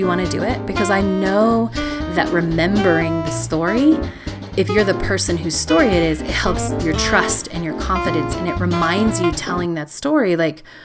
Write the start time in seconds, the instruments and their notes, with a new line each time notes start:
0.00 upright bass A#2, grand piano G#3 A#3 C4 D4 F4, tenor saxophone D4
0.24 upright bass G2, kick, snare, hi-hat pedal
0.39 grand piano G#3 A#3 C4 D4 G4, snare
0.49 upright bass G#2, brush sweep, kick, snare
0.74 upright bass G2, tenor saxophone F4, kick, snare, hi-hat pedal
0.89 snare
0.99 upright bass F2, tenor saxophone D#4, brush sweep, kick, snare
1.13 muted upright bass stroke
1.24 upright bass D#2, kick, snare, hi-hat pedal
1.39 grand piano G#3 A#3 C4 D4 F4, snare
1.50 upright bass A#1, brush sweep, kick, snare
1.75 upright bass D2, tenor saxophone D4, kick, snare, hi-hat pedal
1.90 snare
2.00 upright bass D#2, tenor saxophone D#4, brush sweep, kick, snare
2.16 grand piano G3 A#3 C#4 D#4 F4
2.25 upright bass C2, kick, snare, hi-hat pedal
2.40 snare
2.50 upright bass A#1, brush sweep, kick, snare
2.65 grand piano G3 A#3 C#4 D#4 G4
2.75 upright bass G#1, tenor saxophone G4, kick, snare, hi-hat pedal
3.00 upright bass G1, tenor saxophone E4, brush sweep, kick, snare
3.25 upright bass A#1, kick, snare, hi-hat pedal
3.41 snare
3.51 upright bass C#2, brush sweep, kick, snare
3.67 tenor saxophone E4
3.76 upright bass D#2, tenor saxophone C#4, kick, snare, hi-hat pedal
3.91 grand piano G#3 A#3 C4 D4 F4, snare
4.01 upright bass F2, brush sweep, kick, snare
4.15 muted upright bass stroke
4.26 upright bass G2, kick, snare, hi-hat pedal
4.41 snare
4.52 upright bass G#2, brush sweep, kick, snare
4.69 tenor saxophone G#4
4.77 upright bass A#2, tenor saxophone F4, kick, snare, hi-hat pedal
4.92 grand piano G#3 B3 D4 F4 G4, snare
5.02 upright bass G2, brush sweep, kick, snare
5.27 upright bass F2, kick, snare, hi-hat pedal
5.42 snare
5.52 upright bass D#2, snare
5.67 tenor saxophone B4, snare
5.78 upright bass D2, grand piano G#3 B3 D4 F4 G4, tenor saxophone G4, snare, hi-hat pedal
5.92 kick, crash
6.03 upright bass C2, brush sweep, kick, snare
6.19 grand piano A#3 C4 D4 D#4 G4
6.28 upright bass A#1, kick, snare, hi-hat pedal
6.43 tenor saxophone A3, snare
6.53 upright bass G#1, tenor saxophone A#3, brush sweep, kick, snare
6.69 tenor saxophone D3, grand piano A#3 C4 D4 D#4 G4
6.78 upright bass A#1, tenor saxophone G3, kick, snare, hi-hat pedal
6.94 tenor saxophone A3, kick, crash
7.03 upright bass F1, brush sweep
7.18 grand piano A3 C4 D#4 F4 G4, muted upright bass stroke
7.29 upright bass A1, kick, snare, hi-hat pedal
7.42 muted upright bass stroke
7.54 upright bass D2, brush sweep, kick, snare
7.69 grand piano A3 C4 D#4 F4 G4
7.79 upright bass C2, kick, snare, hi-hat pedal
7.95 tenor saxophone F4
8.05 upright bass A#1, grand piano A#3 C4 D4 F4 G#4, brush sweep, kick, snare
8.30 upright bass F2, tenor saxophone E4, kick, snare, hi-hat pedal
8.47 tenor saxophone F4
8.55 upright bass G2, brush sweep, kick, snare
8.71 tenor saxophone F4, snare, ride
8.80 upright bass G#2, hi-hat pedal
8.96 grand piano A#3 C4 D4 F4 G#4, snare
9.06 upright bass A#2, tenor saxophone E4, brush sweep, kick, snare
9.24 tenor saxophone F4
9.31 upright bass D3, kick, snare, hi-hat pedal
9.47 grand piano A3 C4 C#4 F4 G4, snare
9.57 upright bass A2, brush sweep, kick, snare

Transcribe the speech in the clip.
you want to do it? Because i know that remembering the story if you're the person whose story it is it helps your trust and your confidence and it reminds you telling that story like